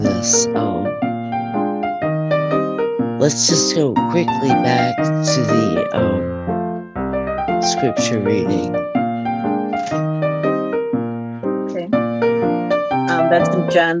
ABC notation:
X:1
M:4/4
L:1/16
Q:"Swing" 1/4=122
K:Bb
V:1 name="Upright piano"
d2 B4 d2 f2 g4 f2 | e2 d2 e2 B8 z2 | b2 a2 g2 f2 e2 d2 e2 d2 | c8- c d e g f g f e |
d2 B4 d2 f2 g4 f2 | e2 d2 e2 B8 z2 | d2 B4 d2 g2 =e2 d2 c2 |]
V:2 name="Upright piano"
B,,4 [B,DF]4 B,,4 [_A,DF]4 | E,4 [G,CE]4 B,,4 [G,CE]4 | B,,4 [F,B,D]4 E,4 [G,B,E]4 | F,,4 [F,A,F]4 C,,4 [F,A,F]4 |
B,,4 [F,B,D]4 B,,4 [_A,B,D]4 | E,4 [G,CE]4 B,,4 [G,CE]4 | B,,4 [F,B,D]4 C,4 [=E,B,C]4 |]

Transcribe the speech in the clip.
this. Um, let's just go quickly back to the um, scripture reading. Okay. Um, that's in John,